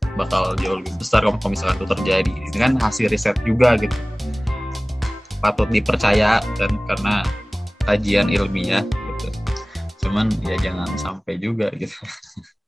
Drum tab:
HH |x-oxx-oxx-oxx-ox|x-oxx-oxx-oxx-ox|x-oxx-oxx-oxx-ox|x-oxx-oxx-oxx-ox|
CP |----x----x--x---|----x-------x---|----x----x--x---|----x-------x---|
BD |o---o---o---o---|o---o---o---o---|o---o---o---o---|o---o---o---o---|

HH |x-oxx-oxx-oxx-ox|
CP |----x----x--x---|
BD |o---o---o---o---|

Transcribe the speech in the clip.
bakal jauh lebih besar kalau misalkan itu terjadi. Ini kan hasil riset juga gitu. Patut dipercaya dan karena kajian ilmiah gitu. Cuman ya jangan sampai juga gitu.